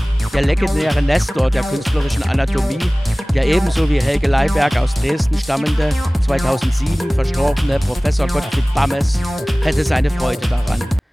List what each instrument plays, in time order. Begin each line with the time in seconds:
Already playing: sub bass A1
0.20 acid bass A2, open hi-hat
0.33 sub bass G1, acid bass G3, closed hi-hat
0.43 acid bass A2, kick, closed hi-hat
0.57 acid bass G3, closed hi-hat
0.67 sub bass A1, open hi-hat
0.81 acid bass A2, clap, closed hi-hat
0.91 acid bass A#2, kick, clap, closed hi-hat
1.15 sub bass A1, acid bass A2, open hi-hat
1.29 acid bass G3, cross-stick, closed hi-hat
1.39 acid bass A2, kick, closed hi-hat
1.52 acid bass G3, open hi-hat
1.63 open hi-hat
1.76 acid bass A2, closed hi-hat
1.86 acid bass A#2, kick, clap, closed hi-hat
2.00 cross-stick, clap
2.10 sub bass C2, acid bass A2, open hi-hat
2.24 sub bass E2, acid bass G3, closed hi-hat
2.34 sub bass A1, acid bass A2, kick, closed hi-hat
2.48 acid bass G3, closed hi-hat
2.58 sub bass A1, open hi-hat
2.71 acid bass A2, closed hi-hat
2.81 acid bass A#2, kick, clap, closed hi-hat
3.05 sub bass A1, acid bass A2, open hi-hat
3.19 acid bass G3, cross-stick, closed hi-hat
3.29 sub bass A2, acid bass A2, kick, closed hi-hat
3.43 acid bass G3, closed hi-hat
3.53 sub bass A1, open hi-hat
3.66 acid bass A2, cross-stick, closed hi-hat
3.77 acid bass A#2, kick, clap, closed hi-hat
4.00 acid bass A2, open hi-hat
4.14 sub bass G1, acid bass G3, closed hi-hat
4.24 acid bass A2, kick, closed hi-hat
4.38 acid bass G3, closed hi-hat
4.48 sub bass A1, open hi-hat
4.62 acid bass A2, clap, closed hi-hat
4.72 acid bass A#2, kick, clap, closed hi-hat
4.96 sub bass A1, acid bass A2, open hi-hat
5.09 acid bass G3, cross-stick, closed hi-hat
5.19 acid bass A2, kick, closed hi-hat
5.33 acid bass G3, open hi-hat
5.43 open hi-hat
5.57 acid bass A3, closed hi-hat
5.67 acid bass A3, kick, clap, closed hi-hat
5.81 cross-stick, clap
5.91 sub bass C2, acid bass C4, open hi-hat
6.04 sub bass E2, acid bass A2, closed hi-hat
6.15 sub bass G1, acid bass G2, kick, closed hi-hat, shaker
6.28 acid bass F3, closed hi-hat, shaker
6.39 sub bass G1, open hi-hat
6.52 acid bass G2, closed hi-hat, shaker
6.62 acid bass A2, kick, clap, closed hi-hat, shaker
6.77 shaker
6.86 sub bass G1, acid bass G2, mid tom, open hi-hat
7.00 acid bass F3, vibraphone G4, cross-stick, closed hi-hat, shaker
7.10 sub bass G2, acid bass G2, vibraphone G4, kick, closed hi-hat, shaker
7.24 acid bass F3, closed hi-hat, mid tom, shaker
7.34 sub bass G1, mid tom, open hi-hat
7.48 acid bass G2, cross-stick, closed hi-hat, shaker
7.58 acid bass A2, kick, clap, closed hi-hat, shaker
7.71 mid tom, shaker
7.82 acid bass G2, open hi-hat
7.95 sub bass F1, acid bass F3, closed hi-hat, shaker
8.05 acid bass G2, kick, closed hi-hat, shaker
8.19 acid bass F3, closed hi-hat, shaker
8.29 sub bass G1, open hi-hat
8.43 acid bass G2, clap, closed hi-hat, shaker
8.53 acid bass A2, kick, clap, closed hi-hat, shaker
8.67 shaker
8.77 sub bass G1, acid bass G2, mid tom, open hi-hat
8.90 acid bass F3, cross-stick, closed hi-hat, shaker
9.01 acid bass G2, kick, closed hi-hat, shaker
9.14 acid bass F3, mid tom, open hi-hat, shaker
9.25 open hi-hat
9.38 acid bass G2, vibraphone G4, closed hi-hat, shaker
9.48 acid bass A2, kick, clap, closed hi-hat, shaker
9.62 cross-stick, clap, shaker
9.72 sub bass A#1, acid bass G2, open hi-hat
9.86 sub bass D2, acid bass F3, closed hi-hat, mid tom, shaker
9.96 sub bass G1, acid bass G2, kick, closed hi-hat, shaker
10.10 acid bass F3, closed hi-hat, shaker
10.20 sub bass G1, open hi-hat
10.33 acid bass G2, closed hi-hat, shaker
10.43 acid bass A2, kick, clap, closed hi-hat, shaker
10.58 shaker
10.67 sub bass G1, acid bass G2, mid tom, open hi-hat
10.81 acid bass F3, cross-stick, closed hi-hat, shaker
10.91 acid bass G2, sub bass G2, kick, closed hi-hat, shaker